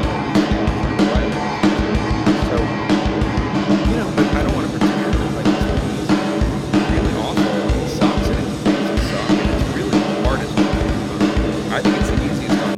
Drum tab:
CC |x---x---x---x---|x---x---x---x---|x---x---x-------|----------------|
HH |----------------|----------------|----------------|o-o-o-o-o-o-o-o-|
SD |----o-------o---|----o-------o---|----o-------o-o-|----o-------o---|
BD |o-----o-o-o---o-|------o-o-o---o-|o-----o-o-o-----|o-----ooo-------|

CC |----------------|----------------|----------------|x---------------|
HH |o-o-o-o-o-o-o-o-|o-o-o-o-o-o-o-o-|o-o-o-o-o-o-o-o-|--o-o-o-o-o-o-o-|
SD |----o-------o---|----o-------o---|----o-------o---|----o-------o---|
BD |o-----ooo-------|o-----ooo-------|o-----ooo-------|o-----ooo-------|

CC |----------------|----------------|
HH |o-o-o-o-o-o-o-o-|o-o-o-o-o-o-o-o-|
SD |----o-------o---|----o-------o---|
BD |o-----ooo-----o-|------ooo-------|